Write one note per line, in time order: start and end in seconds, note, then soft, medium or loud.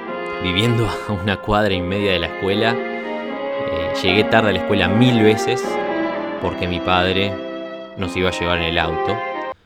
0.00 0.10 C2 soft
0.00 0.10 A#3 soft
0.00 0.10 E4 soft
0.00 0.10 G4 soft
0.00 0.11 C5 soft
0.08 0.88 F2 soft
0.08 1.52 F4 soft
0.08 1.32 F4 soft
0.08 0.89 G#4 soft
0.90 1.69 G#3 soft
0.90 1.69 G#4 soft
0.90 1.69 C5 soft
1.72 2.50 F2 soft
1.72 2.48 G#3 soft
1.72 1.81 C4 medium
1.72 4.81 G#4 soft
1.99 2.07 D#4 soft
2.26 2.54 F4 soft
2.52 3.27 G#3 soft
2.52 3.32 A#3 soft
2.52 2.80 G4 medium
2.52 3.27 G#4 soft
2.52 3.27 C5 soft
2.79 3.04 F4 medium
3.04 3.30 D#4 medium
3.30 4.06 C#2 soft
3.30 4.07 G#3 soft
3.30 4.82 C#4 medium
4.07 4.81 G#3 soft
4.07 5.60 A#3 medium
4.07 4.81 G#4 soft
4.07 4.81 F5 soft
4.84 5.61 A#1 soft
4.84 5.60 A#3 soft
4.84 5.12 C#4 medium
4.84 5.66 G4 soft
4.84 5.60 G4 soft
4.84 5.60 C#5 soft
5.11 5.39 F4 medium
5.37 5.65 G4 medium
5.63 6.41 B1 medium
5.63 6.39 F3 soft
5.63 6.44 G#3 medium
5.63 6.39 F4 soft
5.63 5.89 G#4 medium
5.63 6.42 D5 soft
5.63 6.40 D5 soft
5.89 6.18 E4 medium
6.16 6.42 D4 medium
6.42 7.21 C2 soft
6.42 7.63 E3 soft
6.42 7.21 C4 medium
6.42 7.80 E5 soft
7.23 7.99 G3 soft
7.23 8.00 E4 soft
7.23 8.00 C5 soft
8.02 8.80 F2 soft
8.02 8.10 C4 medium
8.02 8.79 C4 soft
8.02 8.84 G#5 soft
8.29 8.57 D#4 medium
8.56 8.82 F4 soft
8.82 9.52 G#3 soft
8.82 9.52 F4 soft
8.82 9.09 G4 medium
8.82 9.52 C5 soft
8.82 9.52 G5 soft
9.07 9.34 F4 medium
9.34 9.42 D#4 medium